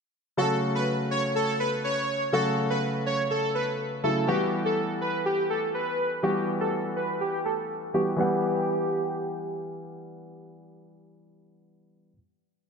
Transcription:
0, 0, Header, 1, 3, 480
1, 0, Start_track
1, 0, Tempo, 487805
1, 373, Time_signature, 4, 2, 24, 8
1, 12493, End_track
2, 0, Start_track
2, 0, Title_t, "Supersaw synth"
2, 0, Program_c, 0, 81
2, 373, Note_on_c, 0, 69, 92
2, 456, Note_off_c, 0, 69, 0
2, 739, Note_on_c, 0, 71, 68
2, 814, Note_off_c, 0, 71, 0
2, 1092, Note_on_c, 0, 73, 78
2, 1249, Note_off_c, 0, 73, 0
2, 1332, Note_on_c, 0, 69, 76
2, 1490, Note_off_c, 0, 69, 0
2, 1572, Note_on_c, 0, 71, 73
2, 1656, Note_off_c, 0, 71, 0
2, 1812, Note_on_c, 0, 73, 79
2, 2157, Note_off_c, 0, 73, 0
2, 2292, Note_on_c, 0, 69, 96
2, 2376, Note_off_c, 0, 69, 0
2, 2658, Note_on_c, 0, 71, 68
2, 2733, Note_off_c, 0, 71, 0
2, 3013, Note_on_c, 0, 73, 76
2, 3170, Note_off_c, 0, 73, 0
2, 3252, Note_on_c, 0, 69, 77
2, 3410, Note_off_c, 0, 69, 0
2, 3493, Note_on_c, 0, 71, 74
2, 3576, Note_off_c, 0, 71, 0
2, 3971, Note_on_c, 0, 69, 75
2, 4055, Note_off_c, 0, 69, 0
2, 4212, Note_on_c, 0, 67, 92
2, 4295, Note_off_c, 0, 67, 0
2, 4579, Note_on_c, 0, 69, 73
2, 4653, Note_off_c, 0, 69, 0
2, 4932, Note_on_c, 0, 71, 78
2, 5090, Note_off_c, 0, 71, 0
2, 5172, Note_on_c, 0, 67, 83
2, 5330, Note_off_c, 0, 67, 0
2, 5412, Note_on_c, 0, 69, 73
2, 5495, Note_off_c, 0, 69, 0
2, 5652, Note_on_c, 0, 71, 79
2, 5997, Note_off_c, 0, 71, 0
2, 6132, Note_on_c, 0, 67, 96
2, 6216, Note_off_c, 0, 67, 0
2, 6500, Note_on_c, 0, 69, 70
2, 6574, Note_off_c, 0, 69, 0
2, 6852, Note_on_c, 0, 71, 77
2, 7010, Note_off_c, 0, 71, 0
2, 7092, Note_on_c, 0, 67, 80
2, 7249, Note_off_c, 0, 67, 0
2, 7332, Note_on_c, 0, 69, 74
2, 7416, Note_off_c, 0, 69, 0
2, 7812, Note_on_c, 0, 67, 78
2, 7896, Note_off_c, 0, 67, 0
2, 8053, Note_on_c, 0, 67, 89
2, 9453, Note_off_c, 0, 67, 0
2, 12493, End_track
3, 0, Start_track
3, 0, Title_t, "Grand piano"
3, 0, Program_c, 1, 0
3, 367, Note_on_c, 1, 49, 60
3, 370, Note_on_c, 1, 54, 56
3, 373, Note_on_c, 1, 57, 53
3, 377, Note_on_c, 1, 66, 67
3, 2251, Note_off_c, 1, 49, 0
3, 2253, Note_off_c, 1, 54, 0
3, 2255, Note_off_c, 1, 57, 0
3, 2257, Note_off_c, 1, 66, 0
3, 2287, Note_on_c, 1, 49, 61
3, 2291, Note_on_c, 1, 54, 56
3, 2294, Note_on_c, 1, 57, 56
3, 2297, Note_on_c, 1, 66, 69
3, 3936, Note_off_c, 1, 49, 0
3, 3938, Note_off_c, 1, 54, 0
3, 3940, Note_off_c, 1, 57, 0
3, 3941, Note_off_c, 1, 66, 0
3, 3970, Note_on_c, 1, 49, 46
3, 3972, Note_on_c, 1, 54, 40
3, 3973, Note_on_c, 1, 57, 39
3, 3974, Note_on_c, 1, 64, 50
3, 4207, Note_on_c, 1, 52, 63
3, 4211, Note_off_c, 1, 49, 0
3, 4211, Note_on_c, 1, 55, 57
3, 4212, Note_off_c, 1, 54, 0
3, 4213, Note_off_c, 1, 57, 0
3, 4213, Note_off_c, 1, 64, 0
3, 4215, Note_on_c, 1, 59, 56
3, 4218, Note_on_c, 1, 66, 72
3, 6092, Note_off_c, 1, 52, 0
3, 6093, Note_off_c, 1, 55, 0
3, 6095, Note_off_c, 1, 59, 0
3, 6097, Note_off_c, 1, 66, 0
3, 6129, Note_on_c, 1, 52, 63
3, 6131, Note_on_c, 1, 55, 59
3, 6135, Note_on_c, 1, 59, 54
3, 6138, Note_on_c, 1, 66, 70
3, 7777, Note_off_c, 1, 52, 0
3, 7778, Note_off_c, 1, 55, 0
3, 7780, Note_off_c, 1, 59, 0
3, 7782, Note_off_c, 1, 66, 0
3, 7811, Note_on_c, 1, 52, 44
3, 7813, Note_on_c, 1, 55, 43
3, 7815, Note_on_c, 1, 59, 41
3, 7816, Note_on_c, 1, 66, 48
3, 8019, Note_off_c, 1, 52, 0
3, 8032, Note_off_c, 1, 55, 0
3, 8034, Note_on_c, 1, 52, 77
3, 8046, Note_off_c, 1, 59, 0
3, 8047, Note_on_c, 1, 55, 68
3, 8054, Note_off_c, 1, 66, 0
3, 8060, Note_on_c, 1, 59, 69
3, 8074, Note_on_c, 1, 78, 83
3, 11907, Note_off_c, 1, 52, 0
3, 11920, Note_off_c, 1, 55, 0
3, 11933, Note_off_c, 1, 59, 0
3, 11946, Note_off_c, 1, 78, 0
3, 12493, End_track
0, 0, End_of_file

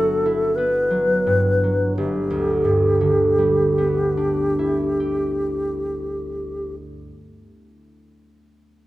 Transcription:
0, 0, Header, 1, 3, 480
1, 0, Start_track
1, 0, Key_signature, 1, "major"
1, 0, Tempo, 1252610
1, 217, Tempo, 1405152
1, 699, Time_signature, 3, 2, 24, 8
1, 3050, End_track
2, 0, Start_track
2, 0, Title_t, "Alto flute"
2, 0, Program_c, 0, 73
2, 0, Note_on_c, 0, 69, 49
2, 213, Note_on_c, 0, 71, 44
2, 219, Note_off_c, 0, 69, 0
2, 695, Note_off_c, 0, 71, 0
2, 697, Note_on_c, 0, 67, 31
2, 2328, Note_off_c, 0, 67, 0
2, 3050, End_track
3, 0, Start_track
3, 0, Title_t, "Harp"
3, 0, Program_c, 1, 46
3, 0, Note_on_c, 1, 31, 33
3, 0, Note_on_c, 1, 43, 24
3, 0, Note_on_c, 1, 54, 23
3, 0, Note_on_c, 1, 55, 27
3, 0, Note_on_c, 1, 59, 25
3, 0, Note_on_c, 1, 64, 23
3, 0, Note_on_c, 1, 66, 25
3, 94, Note_off_c, 1, 64, 0
3, 98, Note_on_c, 1, 64, 25
3, 216, Note_off_c, 1, 59, 0
3, 220, Note_on_c, 1, 59, 22
3, 329, Note_off_c, 1, 54, 0
3, 333, Note_on_c, 1, 54, 22
3, 452, Note_off_c, 1, 43, 0
3, 456, Note_on_c, 1, 43, 20
3, 578, Note_off_c, 1, 54, 0
3, 582, Note_on_c, 1, 54, 17
3, 609, Note_off_c, 1, 55, 0
3, 694, Note_off_c, 1, 31, 0
3, 699, Note_on_c, 1, 31, 23
3, 719, Note_off_c, 1, 43, 0
3, 720, Note_off_c, 1, 54, 0
3, 720, Note_off_c, 1, 66, 0
3, 811, Note_on_c, 1, 38, 25
3, 928, Note_on_c, 1, 43, 21
3, 1051, Note_on_c, 1, 50, 21
3, 1180, Note_on_c, 1, 55, 21
3, 1311, Note_off_c, 1, 59, 0
3, 1315, Note_on_c, 1, 59, 20
3, 1443, Note_off_c, 1, 64, 0
3, 1449, Note_on_c, 1, 62, 19
3, 1591, Note_on_c, 1, 64, 19
3, 1731, Note_on_c, 1, 67, 17
3, 2330, Note_off_c, 1, 31, 0
3, 2442, Note_off_c, 1, 38, 0
3, 2559, Note_off_c, 1, 43, 0
3, 2635, Note_off_c, 1, 67, 0
3, 2637, Note_off_c, 1, 62, 0
3, 2637, Note_off_c, 1, 64, 0
3, 2638, Note_off_c, 1, 50, 0
3, 2638, Note_off_c, 1, 55, 0
3, 2639, Note_off_c, 1, 59, 0
3, 3050, End_track
0, 0, End_of_file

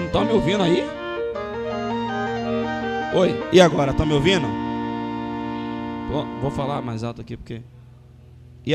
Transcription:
0, 0, Header, 1, 5, 480
1, 0, Start_track
1, 0, Key_signature, -2, "major"
1, 0, Tempo, 389610
1, 217, Time_signature, 3, 2, 24, 8
1, 1656, Tempo, 371287
1, 4056, Tempo, 397351
1, 10389, End_track
2, 0, Start_track
2, 0, Title_t, "Violin"
2, 0, Program_c, 0, 40
2, 0, Note_on_c, 0, 72, 51
2, 206, Note_on_c, 0, 70, 52
2, 225, Note_off_c, 0, 72, 0
2, 1414, Note_off_c, 0, 70, 0
2, 1662, Note_on_c, 0, 74, 52
2, 1765, Note_off_c, 0, 74, 0
2, 2043, Note_on_c, 0, 75, 51
2, 2128, Note_on_c, 0, 77, 57
2, 2147, Note_off_c, 0, 75, 0
2, 2382, Note_on_c, 0, 82, 64
2, 2401, Note_off_c, 0, 77, 0
2, 2618, Note_on_c, 0, 79, 67
2, 2637, Note_off_c, 0, 82, 0
2, 2974, Note_on_c, 0, 77, 46
2, 2993, Note_off_c, 0, 79, 0
2, 3088, Note_on_c, 0, 75, 59
2, 3107, Note_off_c, 0, 77, 0
2, 3321, Note_off_c, 0, 75, 0
2, 3332, Note_on_c, 0, 79, 61
2, 3559, Note_off_c, 0, 79, 0
2, 3566, Note_on_c, 0, 79, 59
2, 3943, Note_on_c, 0, 75, 51
2, 3963, Note_off_c, 0, 79, 0
2, 4042, Note_off_c, 0, 75, 0
2, 4050, Note_on_c, 0, 74, 54
2, 4147, Note_off_c, 0, 74, 0
2, 4307, Note_on_c, 0, 72, 42
2, 4403, Note_off_c, 0, 72, 0
2, 4563, Note_on_c, 0, 70, 45
2, 8326, Note_off_c, 0, 70, 0
2, 10389, End_track
3, 0, Start_track
3, 0, Title_t, "Violin"
3, 0, Program_c, 1, 40
3, 0, Note_on_c, 1, 72, 47
3, 206, Note_off_c, 1, 72, 0
3, 221, Note_on_c, 1, 74, 44
3, 1398, Note_off_c, 1, 74, 0
3, 1669, Note_on_c, 1, 68, 44
3, 1908, Note_on_c, 1, 70, 39
3, 1927, Note_off_c, 1, 68, 0
3, 2132, Note_on_c, 1, 68, 37
3, 2151, Note_off_c, 1, 70, 0
3, 2373, Note_on_c, 1, 70, 33
3, 2392, Note_off_c, 1, 68, 0
3, 2591, Note_off_c, 1, 70, 0
3, 2599, Note_on_c, 1, 68, 37
3, 2852, Note_on_c, 1, 70, 35
3, 2871, Note_off_c, 1, 68, 0
3, 3074, Note_off_c, 1, 70, 0
3, 3082, Note_on_c, 1, 67, 42
3, 3334, Note_on_c, 1, 70, 39
3, 3354, Note_off_c, 1, 67, 0
3, 3577, Note_on_c, 1, 67, 37
3, 3597, Note_off_c, 1, 70, 0
3, 3811, Note_on_c, 1, 70, 33
3, 3831, Note_off_c, 1, 67, 0
3, 4060, Note_off_c, 1, 70, 0
3, 4070, Note_on_c, 1, 67, 39
3, 4309, Note_on_c, 1, 70, 34
3, 4327, Note_off_c, 1, 67, 0
3, 4555, Note_off_c, 1, 70, 0
3, 4572, Note_on_c, 1, 65, 36
3, 8331, Note_off_c, 1, 65, 0
3, 10389, End_track
4, 0, Start_track
4, 0, Title_t, "Viola"
4, 0, Program_c, 2, 41
4, 208, Note_on_c, 2, 62, 41
4, 440, Note_off_c, 2, 62, 0
4, 709, Note_on_c, 2, 62, 40
4, 1067, Note_on_c, 2, 63, 38
4, 1085, Note_off_c, 2, 62, 0
4, 1175, Note_off_c, 2, 63, 0
4, 1182, Note_on_c, 2, 65, 43
4, 1430, Note_on_c, 2, 70, 38
4, 1448, Note_off_c, 2, 65, 0
4, 1661, Note_off_c, 2, 70, 0
4, 1668, Note_on_c, 2, 56, 41
4, 1907, Note_on_c, 2, 58, 40
4, 1926, Note_off_c, 2, 56, 0
4, 2141, Note_on_c, 2, 56, 37
4, 2160, Note_off_c, 2, 58, 0
4, 2379, Note_on_c, 2, 58, 35
4, 2398, Note_off_c, 2, 56, 0
4, 2601, Note_off_c, 2, 58, 0
4, 2609, Note_on_c, 2, 56, 41
4, 2840, Note_on_c, 2, 58, 35
4, 2859, Note_off_c, 2, 56, 0
4, 3065, Note_off_c, 2, 58, 0
4, 3072, Note_on_c, 2, 58, 37
4, 3319, Note_on_c, 2, 63, 37
4, 3339, Note_off_c, 2, 58, 0
4, 3552, Note_on_c, 2, 58, 36
4, 3571, Note_off_c, 2, 63, 0
4, 3804, Note_on_c, 2, 63, 35
4, 3824, Note_off_c, 2, 58, 0
4, 4050, Note_off_c, 2, 63, 0
4, 4057, Note_on_c, 2, 58, 37
4, 4301, Note_on_c, 2, 63, 33
4, 4319, Note_off_c, 2, 58, 0
4, 4534, Note_off_c, 2, 63, 0
4, 4542, Note_on_c, 2, 62, 34
4, 8315, Note_off_c, 2, 62, 0
4, 10389, End_track
5, 0, Start_track
5, 0, Title_t, "Cello"
5, 0, Program_c, 3, 42
5, 0, Note_on_c, 3, 41, 49
5, 135, Note_off_c, 3, 41, 0
5, 208, Note_on_c, 3, 46, 44
5, 619, Note_off_c, 3, 46, 0
5, 1660, Note_on_c, 3, 46, 49
5, 4258, Note_off_c, 3, 46, 0
5, 4552, Note_on_c, 3, 46, 41
5, 8320, Note_off_c, 3, 46, 0
5, 10389, End_track
0, 0, End_of_file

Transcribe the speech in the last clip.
não estão me ouvindo aí? Oi, e agora? Estão me ouvindo? Vou falar mais alto aqui porque. E